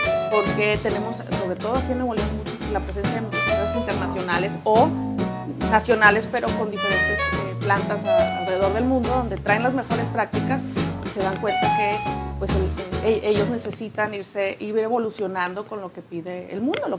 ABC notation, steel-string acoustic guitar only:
X:1
M:4/4
L:1/8
Q:"Swing" 1/4=140
K:C#m
V:1 name="Steel-string acoustic guitar"
[C,E,A,CF] z [C,E,A,CF] z [B,,F,A,DF] z [B,,F,A,DF] z | [E,B,=DG] z [E,B,DG] z [E,B,DG] z [E,B,DG] z | [E,B,=DG] z [E,B,DG] z [E,B,DG] z [E,B,DG] z | [B,,F,A,DF] z [B,,F,A,DF] z [B,,F,A,DF] z [B,,F,A,DF] z |
[D,^A,CF^A] z [D,A,CFA] z [E,F,^B,EG] z [E,F,B,EG] z | [C,E,B,CG] z [C,E,B,CG] z [C,E,B,CG] z [C,E,B,CG] z | [C,E,B,CG] z [C,E,B,CG] z [C,E,B,CG] z [C,E,B,CG] z | [C,E,^A,CF] z [C,E,A,CF] z [C,E,A,CF] z [C,E,A,CF] z |]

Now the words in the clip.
porque tenemos, sobre todo aquí en Nuevo León, muchas, la presencia de muchas empresas internacionales o nacionales, pero con diferentes eh, plantas alrededor del mundo, donde traen las mejores prácticas y se dan cuenta que pues eh, e, ellos necesitan irse, ir evolucionando con lo que pide el mundo, lo